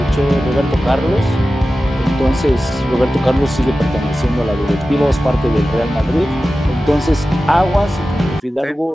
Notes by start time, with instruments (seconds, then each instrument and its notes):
Already playing: overdriven electric guitar D3 A3 D4
0.08 picked electric bass D2, kick, ride
0.30 picked electric bass D2, snare, ride
0.52 picked electric bass C2, ride
0.73 picked electric bass C2, overdriven electric guitar C3 G3 C4, kick, snare
0.86 snare
1.07 high tom
1.18 picked electric bass A2, mid tom
1.39 picked electric bass G2, floor tom
1.51 floor tom
1.61 picked electric bass C2, overdriven electric guitar C3 G3 C4 E4, kick, open hi-hat
1.83 picked electric bass C2, overdriven electric guitar G3 C4 E4, kick
1.96 snare
2.06 picked electric bass C2, overdriven electric guitar C3 G3 C4 E4, snare, open hi-hat
2.27 picked electric bass E2, overdriven electric guitar G3 C4 E4, kick
2.49 picked electric bass C2, kick, open hi-hat
2.72 picked electric bass C2
2.92 picked electric bass C2, overdriven electric guitar C3 G3 C4 E4, snare
3.14 overdriven electric guitar G3 C4 E4, snare
3.26 snare
3.36 picked electric bass D2, overdriven electric guitar D3 A3 D4, kick, crash
3.58 picked electric bass D2, kick
3.80 picked electric bass D2, overdriven electric guitar D3 A3 D4, snare, open hi-hat
4.02 picked electric bass D2, overdriven electric guitar D3 A3 D4
4.24 picked electric bass D2, overdriven electric guitar D3 A3 D4, kick, open hi-hat
4.47 picked electric bass C2
4.68 picked electric bass D2, overdriven electric guitar D3 A3 D4, snare, open hi-hat
4.90 picked electric bass D2, overdriven electric guitar D3 A3 D4
5.11 picked electric bass D2, overdriven electric guitar D3 A3 D4, kick, open hi-hat
5.34 picked electric bass D2, kick
5.55 picked electric bass D2, overdriven electric guitar D3 A3 D4, snare, open hi-hat
5.77 picked electric bass D2, overdriven electric guitar D3 A3 D4
5.90 snare
5.98 picked electric bass F2, overdriven electric guitar D3 A3 D4, kick, open hi-hat
6.22 picked electric bass C3
6.43 picked electric bass D2, overdriven electric guitar D3 A3 D4, snare, open hi-hat
6.65 picked electric bass G1, overdriven electric guitar G2 D3 G3, kick
6.86 picked electric bass G1, overdriven electric guitar G2 D3 G3, open hi-hat
7.09 picked electric bass G1, kick
7.30 picked electric bass G1, overdriven electric guitar G2 D3 G3, snare, open hi-hat
7.53 picked electric bass G1, overdriven electric guitar G2 D3 G3
7.75 picked electric bass G1, overdriven electric guitar G2 D3 G3, kick, open hi-hat
7.98 picked electric bass F1
8.19 picked electric bass G1, overdriven electric guitar G2 D3 G3, snare, open hi-hat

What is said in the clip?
echó Roberto Carlos. Entonces, Roberto Carlos sigue perteneciendo a la directiva, o es parte del Real Madrid. Entonces, aguas y con que Fidalgo